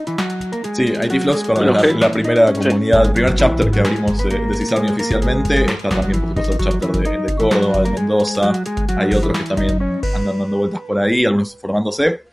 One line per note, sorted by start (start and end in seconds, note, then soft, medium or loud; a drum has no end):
0.07 0.17 E3 medium
0.07 0.16 E4 medium
0.07 closed hi-hat soft
0.18 0.51 F#3 medium
0.18 0.51 F#4 medium
0.18 snare loud
0.18 clap medium
0.18 closed hi-hat medium
0.30 closed hi-hat medium
0.41 closed hi-hat medium
0.52 0.62 A#3 medium
0.52 0.62 A#4 medium
0.52 closed hi-hat medium
0.64 1.08 G#3 medium
0.64 1.07 G#4 medium
0.64 closed hi-hat medium
0.87 closed hi-hat soft
0.95 closed hi-hat medium
1.02 closed hi-hat medium
1.10 1.29 F#3 medium
1.10 1.29 F#4 medium
1.10 closed hi-hat medium
1.21 closed hi-hat medium
1.33 1.52 G#3 medium
1.33 1.52 G#4 medium
1.33 closed hi-hat medium
1.44 closed hi-hat medium
1.56 1.88 F#3 medium
1.56 1.88 F#4 medium
1.56 closed hi-hat medium
1.79 open hi-hat medium
1.90 2.23 E3 medium
1.90 2.22 E4 medium
1.90 closed hi-hat soft
2.01 snare loud
2.01 clap medium
2.01 closed hi-hat medium
2.13 closed hi-hat medium
2.24 2.43 D#4 medium
2.24 2.44 D#5 medium
2.24 closed hi-hat medium
2.36 closed hi-hat soft
2.47 2.90 C#4 medium
2.47 2.91 C#5 medium
2.47 closed hi-hat soft
2.55 closed hi-hat medium
2.62 closed hi-hat medium
2.70 closed hi-hat medium
2.93 3.26 G#1 loud
2.93 3.13 G#3 medium
2.93 3.12 G#4 medium
2.93 kick loud
2.93 closed hi-hat medium
3.05 closed hi-hat medium
3.15 3.35 F#3 medium
3.15 3.34 F#4 medium
3.15 closed hi-hat medium
3.27 3.52 G#1 loud
3.27 kick loud
3.27 closed hi-hat medium
3.39 3.72 E3 medium
3.39 3.71 E4 medium
3.39 closed hi-hat medium
3.50 3.61 B1 loud
3.62 3.84 G#2 loud
3.62 kick medium
3.62 closed hi-hat medium
3.73 3.83 F#3 medium
3.73 3.82 F#4 medium
3.73 closed hi-hat soft
3.85 4.17 G#3 medium
3.85 4.17 G#4 medium
3.85 snare loud
3.85 clap medium
3.85 closed hi-hat medium
3.96 closed hi-hat medium
4.08 4.63 G#1 loud
4.08 kick medium
4.08 closed hi-hat medium
4.19 4.29 B3 medium
4.19 4.29 B4 medium
4.19 closed hi-hat medium
4.30 4.74 A#3 medium
4.30 4.74 A#4 medium
4.30 closed hi-hat medium
4.53 closed hi-hat soft
4.61 closed hi-hat medium
4.69 closed hi-hat medium
4.76 4.96 G#3 medium
4.76 4.95 G#4 loud
4.76 closed hi-hat medium
4.88 closed hi-hat medium
4.99 5.19 A#3 medium
4.99 5.18 A#4 medium
4.99 closed hi-hat medium
5.11 5.44 G#1 loud
5.11 kick loud
5.11 closed hi-hat medium
5.22 5.55 G#3 medium
5.22 5.54 G#4 medium
5.22 closed hi-hat medium
5.45 5.67 G#1 loud
5.45 kick medium
5.45 closed hi-hat medium
5.56 5.66 G#3 medium
5.56 5.66 G#4 medium
5.56 closed hi-hat soft
5.68 snare loud
5.68 clap medium
5.68 closed hi-hat medium
5.79 closed hi-hat medium
5.91 6.35 G#1 loud
5.91 6.11 F#3 medium
5.91 6.10 F#4 medium
5.91 kick medium
5.91 snare loud
5.91 clap medium
5.91 closed hi-hat medium
6.02 kick medium
6.02 closed hi-hat medium
6.13 6.33 E3 medium
6.13 6.32 E4 medium
6.13 closed hi-hat medium
6.36 6.59 G#1 loud
6.36 6.55 D#4 medium
6.36 6.56 D#5 medium
6.36 kick loud
6.36 closed hi-hat soft
6.44 closed hi-hat medium
6.52 closed hi-hat medium
6.59 6.79 F#3 medium
6.59 6.78 F#4 medium
6.59 kick loud
6.59 closed hi-hat medium
6.71 closed hi-hat medium
6.82 7.02 E3 medium
6.82 7.01 E4 medium
6.82 closed hi-hat medium
6.94 kick loud
6.94 closed hi-hat medium
7.05 7.38 D#4 medium
7.05 7.38 D#5 medium
7.05 closed hi-hat medium
7.28 kick medium
7.28 closed hi-hat medium
7.40 7.50 E3 medium
7.40 7.49 E4 medium
7.40 closed hi-hat soft
7.51 7.84 F#3 medium
7.51 7.83 F#4 medium
7.51 snare loud
7.51 clap medium
7.51 closed hi-hat medium
7.62 closed hi-hat medium
7.74 kick loud
7.74 closed hi-hat medium
7.85 7.95 A#3 medium
7.85 7.95 A#4 medium
7.85 closed hi-hat medium
7.97 8.40 G#3 medium
7.97 8.40 G#4 medium
7.97 closed hi-hat medium
8.20 closed hi-hat soft
8.27 closed hi-hat medium
8.35 closed hi-hat medium
8.43 8.62 F#3 medium
8.43 8.62 F#4 medium
8.43 closed hi-hat medium
8.54 closed hi-hat medium
8.66 8.85 G#3 medium
8.66 8.85 G#4 medium
8.66 closed hi-hat medium
8.77 kick loud
8.77 closed hi-hat medium
8.89 9.21 F#3 medium
8.89 9.21 F#4 medium
8.89 closed hi-hat medium
9.11 kick medium
9.11 open hi-hat medium
9.22 9.55 E3 medium
9.22 9.55 E4 medium
9.22 closed hi-hat soft
9.34 snare loud
9.34 clap medium
9.34 closed hi-hat medium
9.46 closed hi-hat medium
9.57 9.76 D#4 medium
9.57 9.77 D#5 medium
9.57 kick medium
9.57 closed hi-hat medium
9.69 kick medium
9.69 closed hi-hat medium
9.80 10.02 C#4 medium
9.80 10.02 C#5 medium
10.03 11.59 B4 medium
10.03 kick loud
10.03 crash medium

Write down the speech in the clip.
Sí, IT Flows, perdón, Bueno, la, primera comunidad, el primer chapter que abrimos eh, de CISARMI oficialmente. Está también, por supuesto, el chapter de, de Córdoba, de Mendoza. Hay otros que también andan dando vueltas por ahí, algunos formándose.